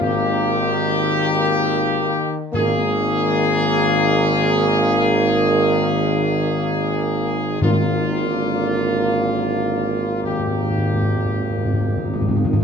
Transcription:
0, 0, Header, 1, 6, 480
1, 0, Start_track
1, 0, Tempo, 631579
1, 9, Time_signature, 4, 2, 24, 8
1, 3849, Tempo, 641026
1, 6729, Tempo, 673401
1, 9387, End_track
2, 0, Start_track
2, 0, Title_t, "Trumpet section"
2, 0, Program_c, 0, 61
2, 6, Note_on_c, 0, 67, 88
2, 1800, Note_off_c, 0, 67, 0
2, 1929, Note_on_c, 0, 68, 85
2, 5734, Note_off_c, 0, 68, 0
2, 5759, Note_on_c, 0, 65, 73
2, 7644, Note_off_c, 0, 65, 0
2, 7678, Note_on_c, 0, 67, 57
2, 9343, Note_off_c, 0, 67, 0
2, 9387, End_track
3, 0, Start_track
3, 0, Title_t, "French horn section"
3, 0, Program_c, 1, 60
3, 0, Note_on_c, 1, 58, 79
3, 1787, Note_off_c, 1, 58, 0
3, 1916, Note_on_c, 1, 58, 83
3, 5728, Note_off_c, 1, 58, 0
3, 5772, Note_on_c, 1, 58, 71
3, 9345, Note_off_c, 1, 58, 0
3, 9387, End_track
4, 0, Start_track
4, 0, Title_t, "Trombone section"
4, 0, Program_c, 2, 61
4, 15, Note_on_c, 2, 51, 83
4, 1900, Note_off_c, 2, 51, 0
4, 1937, Note_on_c, 2, 51, 86
4, 6221, Note_off_c, 2, 51, 0
4, 6242, Note_on_c, 2, 50, 65
4, 7558, Note_off_c, 2, 50, 0
4, 7679, Note_on_c, 2, 51, 57
4, 9344, Note_off_c, 2, 51, 0
4, 9387, End_track
5, 0, Start_track
5, 0, Title_t, "Timpani"
5, 0, Program_c, 3, 47
5, 10, Note_on_c, 3, 44, 82
5, 702, Note_off_c, 3, 44, 0
5, 1929, Note_on_c, 3, 44, 87
5, 2615, Note_off_c, 3, 44, 0
5, 5759, Note_on_c, 3, 44, 90
5, 6455, Note_off_c, 3, 44, 0
5, 7672, Note_on_c, 3, 44, 36
5, 7721, Note_off_c, 3, 44, 0
5, 7729, Note_on_c, 3, 44, 36
5, 7775, Note_off_c, 3, 44, 0
5, 7783, Note_on_c, 3, 44, 36
5, 7831, Note_off_c, 3, 44, 0
5, 7839, Note_on_c, 3, 44, 37
5, 7887, Note_off_c, 3, 44, 0
5, 7895, Note_on_c, 3, 44, 39
5, 7940, Note_off_c, 3, 44, 0
5, 7949, Note_on_c, 3, 44, 41
5, 7996, Note_off_c, 3, 44, 0
5, 8004, Note_on_c, 3, 44, 41
5, 8051, Note_off_c, 3, 44, 0
5, 8060, Note_on_c, 3, 44, 40
5, 8113, Note_off_c, 3, 44, 0
5, 8122, Note_on_c, 3, 44, 42
5, 8167, Note_off_c, 3, 44, 0
5, 8176, Note_on_c, 3, 44, 46
5, 8223, Note_off_c, 3, 44, 0
5, 8232, Note_on_c, 3, 44, 46
5, 8278, Note_off_c, 3, 44, 0
5, 8287, Note_on_c, 3, 44, 45
5, 8331, Note_off_c, 3, 44, 0
5, 8339, Note_on_c, 3, 44, 44
5, 8389, Note_off_c, 3, 44, 0
5, 8397, Note_on_c, 3, 44, 48
5, 8449, Note_off_c, 3, 44, 0
5, 8457, Note_on_c, 3, 44, 48
5, 8509, Note_off_c, 3, 44, 0
5, 8518, Note_on_c, 3, 44, 51
5, 8566, Note_off_c, 3, 44, 0
5, 8575, Note_on_c, 3, 44, 59
5, 8621, Note_off_c, 3, 44, 0
5, 8630, Note_on_c, 3, 44, 60
5, 8675, Note_off_c, 3, 44, 0
5, 8683, Note_on_c, 3, 44, 59
5, 8732, Note_off_c, 3, 44, 0
5, 8740, Note_on_c, 3, 44, 64
5, 8788, Note_off_c, 3, 44, 0
5, 8796, Note_on_c, 3, 44, 61
5, 8842, Note_off_c, 3, 44, 0
5, 8851, Note_on_c, 3, 44, 65
5, 8900, Note_off_c, 3, 44, 0
5, 8909, Note_on_c, 3, 44, 65
5, 8959, Note_off_c, 3, 44, 0
5, 8968, Note_on_c, 3, 44, 67
5, 9020, Note_off_c, 3, 44, 0
5, 9027, Note_on_c, 3, 44, 77
5, 9074, Note_off_c, 3, 44, 0
5, 9082, Note_on_c, 3, 44, 77
5, 9126, Note_off_c, 3, 44, 0
5, 9134, Note_on_c, 3, 44, 81
5, 9182, Note_off_c, 3, 44, 0
5, 9191, Note_on_c, 3, 44, 85
5, 9240, Note_off_c, 3, 44, 0
5, 9248, Note_on_c, 3, 44, 82
5, 9301, Note_off_c, 3, 44, 0
5, 9308, Note_on_c, 3, 44, 87
5, 9353, Note_off_c, 3, 44, 0
5, 9362, Note_on_c, 3, 44, 87
5, 9387, Note_off_c, 3, 44, 0
5, 9387, End_track
6, 0, Start_track
6, 0, Title_t, "Tuba"
6, 0, Program_c, 4, 58
6, 0, Note_on_c, 4, 32, 83
6, 1691, Note_off_c, 4, 32, 0
6, 1931, Note_on_c, 4, 32, 90
6, 5735, Note_off_c, 4, 32, 0
6, 5765, Note_on_c, 4, 32, 76
6, 9342, Note_off_c, 4, 32, 0
6, 9387, End_track
0, 0, End_of_file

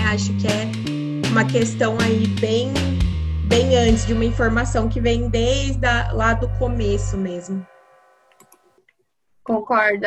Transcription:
0, 0, Header, 1, 4, 480
1, 0, Start_track
1, 0, Tempo, 378549
1, 1089, Time_signature, 4, 2, 24, 8
1, 11132, End_track
2, 0, Start_track
2, 0, Title_t, "Tonewheel organ"
2, 0, Program_c, 0, 16
2, 123, Note_on_c, 0, 43, 84
2, 592, Note_off_c, 0, 43, 0
2, 604, Note_on_c, 0, 45, 74
2, 1072, Note_off_c, 0, 45, 0
2, 1084, Note_on_c, 0, 50, 74
2, 1552, Note_off_c, 0, 50, 0
2, 1569, Note_on_c, 0, 48, 89
2, 2035, Note_off_c, 0, 48, 0
2, 2045, Note_on_c, 0, 45, 76
2, 2513, Note_off_c, 0, 45, 0
2, 2532, Note_on_c, 0, 43, 86
2, 2996, Note_off_c, 0, 43, 0
2, 3009, Note_on_c, 0, 44, 75
2, 3475, Note_off_c, 0, 44, 0
2, 3487, Note_on_c, 0, 41, 84
2, 3953, Note_off_c, 0, 41, 0
2, 3965, Note_on_c, 0, 39, 82
2, 4433, Note_off_c, 0, 39, 0
2, 4443, Note_on_c, 0, 41, 82
2, 4911, Note_off_c, 0, 41, 0
2, 4925, Note_on_c, 0, 31, 84
2, 9052, Note_off_c, 0, 31, 0
2, 11132, End_track
3, 0, Start_track
3, 0, Title_t, "Cymbal swell"
3, 5236, Note_on_c, 9, 59, 44
3, 8664, Note_off_c, 9, 59, 0
3, 11132, End_track
4, 0, Start_track
4, 0, Title_t, "Drums"
4, 614, Note_on_c, 9, 38, 68
4, 615, Note_on_c, 9, 44, 65
4, 615, Note_on_c, 9, 51, 68
4, 741, Note_off_c, 9, 38, 0
4, 742, Note_off_c, 9, 44, 0
4, 742, Note_off_c, 9, 51, 0
4, 929, Note_on_c, 9, 51, 49
4, 1055, Note_off_c, 9, 51, 0
4, 1098, Note_on_c, 9, 51, 56
4, 1225, Note_off_c, 9, 51, 0
4, 1565, Note_on_c, 9, 38, 63
4, 1566, Note_on_c, 9, 44, 50
4, 1566, Note_on_c, 9, 51, 62
4, 1692, Note_off_c, 9, 38, 0
4, 1693, Note_off_c, 9, 44, 0
4, 1693, Note_off_c, 9, 51, 0
4, 1888, Note_on_c, 9, 51, 46
4, 2014, Note_off_c, 9, 51, 0
4, 2050, Note_on_c, 9, 51, 57
4, 2177, Note_off_c, 9, 51, 0
4, 2528, Note_on_c, 9, 38, 64
4, 2529, Note_on_c, 9, 44, 61
4, 2529, Note_on_c, 9, 51, 75
4, 2655, Note_off_c, 9, 38, 0
4, 2656, Note_off_c, 9, 44, 0
4, 2656, Note_off_c, 9, 51, 0
4, 2846, Note_on_c, 9, 51, 46
4, 2973, Note_off_c, 9, 51, 0
4, 3006, Note_on_c, 9, 51, 55
4, 3133, Note_off_c, 9, 51, 0
4, 3492, Note_on_c, 9, 38, 66
4, 3493, Note_on_c, 9, 44, 57
4, 3493, Note_on_c, 9, 51, 66
4, 3619, Note_off_c, 9, 38, 0
4, 3620, Note_off_c, 9, 44, 0
4, 3620, Note_off_c, 9, 51, 0
4, 3807, Note_on_c, 9, 36, 57
4, 3809, Note_on_c, 9, 51, 62
4, 3934, Note_off_c, 9, 36, 0
4, 3936, Note_off_c, 9, 51, 0
4, 4449, Note_on_c, 9, 38, 67
4, 4451, Note_on_c, 9, 44, 56
4, 4451, Note_on_c, 9, 51, 64
4, 4576, Note_off_c, 9, 38, 0
4, 4577, Note_off_c, 9, 44, 0
4, 4577, Note_off_c, 9, 51, 0
4, 4923, Note_on_c, 9, 49, 56
4, 4927, Note_on_c, 9, 36, 51
4, 5050, Note_off_c, 9, 49, 0
4, 5054, Note_off_c, 9, 36, 0
4, 11132, End_track
0, 0, End_of_file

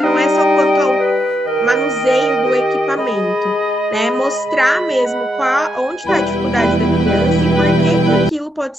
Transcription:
0, 0, Header, 1, 11, 480
1, 0, Start_track
1, 0, Key_signature, 5, "minor"
1, 0, Tempo, 958466
1, 19, Time_signature, 6, 3, 24, 8
1, 979, Tempo, 1029160
1, 2899, Tempo, 993377
1, 3972, End_track
2, 0, Start_track
2, 0, Title_t, "Flute section"
2, 0, Program_c, 0, 73
2, 14, Note_on_c, 0, 79, 56
2, 565, Note_off_c, 0, 79, 0
2, 724, Note_on_c, 0, 79, 49
2, 1436, Note_off_c, 0, 79, 0
2, 1448, Note_on_c, 0, 83, 36
2, 2719, Note_off_c, 0, 83, 0
2, 2897, Note_on_c, 0, 83, 44
2, 2952, Note_off_c, 0, 83, 0
2, 3143, Note_on_c, 0, 83, 41
2, 3197, Note_off_c, 0, 83, 0
2, 3383, Note_on_c, 0, 83, 41
2, 3437, Note_off_c, 0, 83, 0
2, 3626, Note_on_c, 0, 83, 46
2, 3680, Note_off_c, 0, 83, 0
2, 3856, Note_on_c, 0, 83, 39
2, 3910, Note_off_c, 0, 83, 0
2, 3972, End_track
3, 0, Start_track
3, 0, Title_t, "Violin section"
3, 0, Program_c, 1, 48
3, 2898, Note_on_c, 1, 79, 48
3, 3972, Note_off_c, 1, 79, 0
3, 3972, End_track
4, 0, Start_track
4, 0, Title_t, "Oboe"
4, 0, Program_c, 2, 68
4, 16, Note_on_c, 2, 75, 50
4, 585, Note_off_c, 2, 75, 0
4, 729, Note_on_c, 2, 75, 45
4, 1434, Note_off_c, 2, 75, 0
4, 1450, Note_on_c, 2, 75, 35
4, 2107, Note_off_c, 2, 75, 0
4, 2162, Note_on_c, 2, 83, 39
4, 2423, Note_on_c, 2, 78, 34
4, 2430, Note_off_c, 2, 83, 0
4, 2666, Note_on_c, 2, 80, 29
4, 2673, Note_off_c, 2, 78, 0
4, 2903, Note_off_c, 2, 80, 0
4, 2905, Note_on_c, 2, 71, 43
4, 2982, Note_off_c, 2, 71, 0
4, 3145, Note_on_c, 2, 71, 37
4, 3222, Note_off_c, 2, 71, 0
4, 3376, Note_on_c, 2, 71, 39
4, 3454, Note_off_c, 2, 71, 0
4, 3621, Note_on_c, 2, 71, 41
4, 3698, Note_off_c, 2, 71, 0
4, 3862, Note_on_c, 2, 71, 44
4, 3939, Note_off_c, 2, 71, 0
4, 3972, End_track
5, 0, Start_track
5, 0, Title_t, "Violin section"
5, 0, Program_c, 3, 48
5, 2894, Note_on_c, 3, 71, 50
5, 3972, Note_off_c, 3, 71, 0
5, 3972, End_track
6, 0, Start_track
6, 0, Title_t, "Clarinet"
6, 0, Program_c, 4, 71
6, 15, Note_on_c, 4, 63, 72
6, 406, Note_off_c, 4, 63, 0
6, 491, Note_on_c, 4, 71, 68
6, 736, Note_on_c, 4, 70, 57
6, 744, Note_off_c, 4, 71, 0
6, 1211, Note_on_c, 4, 67, 49
6, 1218, Note_off_c, 4, 70, 0
6, 1449, Note_off_c, 4, 67, 0
6, 1452, Note_on_c, 4, 68, 47
6, 2155, Note_off_c, 4, 68, 0
6, 2900, Note_on_c, 4, 64, 45
6, 2977, Note_off_c, 4, 64, 0
6, 3142, Note_on_c, 4, 64, 41
6, 3219, Note_off_c, 4, 64, 0
6, 3376, Note_on_c, 4, 64, 40
6, 3453, Note_off_c, 4, 64, 0
6, 3627, Note_on_c, 4, 64, 41
6, 3705, Note_off_c, 4, 64, 0
6, 3854, Note_on_c, 4, 64, 42
6, 3931, Note_off_c, 4, 64, 0
6, 3972, End_track
7, 0, Start_track
7, 0, Title_t, "Viola section"
7, 0, Program_c, 5, 48
7, 2895, Note_on_c, 5, 64, 46
7, 3972, Note_off_c, 5, 64, 0
7, 3972, End_track
8, 0, Start_track
8, 0, Title_t, "French horn section"
8, 0, Program_c, 6, 60
8, 2894, Note_on_c, 6, 55, 50
8, 2896, Note_on_c, 6, 59, 50
8, 3972, Note_off_c, 6, 55, 0
8, 3972, Note_off_c, 6, 59, 0
8, 3972, End_track
9, 0, Start_track
9, 0, Title_t, "Bassoon"
9, 0, Program_c, 7, 70
9, 19, Note_on_c, 7, 55, 60
9, 575, Note_off_c, 7, 55, 0
9, 733, Note_on_c, 7, 51, 54
9, 1436, Note_off_c, 7, 51, 0
9, 1455, Note_on_c, 7, 56, 40
9, 2723, Note_off_c, 7, 56, 0
9, 2904, Note_on_c, 7, 55, 45
9, 2982, Note_off_c, 7, 55, 0
9, 3152, Note_on_c, 7, 55, 41
9, 3230, Note_off_c, 7, 55, 0
9, 3391, Note_on_c, 7, 55, 37
9, 3468, Note_off_c, 7, 55, 0
9, 3625, Note_on_c, 7, 55, 42
9, 3703, Note_off_c, 7, 55, 0
9, 3866, Note_on_c, 7, 55, 43
9, 3943, Note_off_c, 7, 55, 0
9, 3972, End_track
10, 0, Start_track
10, 0, Title_t, "Cello section"
10, 0, Program_c, 8, 48
10, 2896, Note_on_c, 8, 40, 48
10, 3972, Note_off_c, 8, 40, 0
10, 3972, End_track
11, 0, Start_track
11, 0, Title_t, "Double bass section"
11, 0, Program_c, 10, 48
11, 2897, Note_on_c, 10, 28, 43
11, 3972, Note_off_c, 10, 28, 0
11, 3972, End_track
0, 0, End_of_file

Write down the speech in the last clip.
Não é só quanto ao manuseio do equipamento, né? Mostrar mesmo qual, onde está a dificuldade da criança e por que que aquilo pode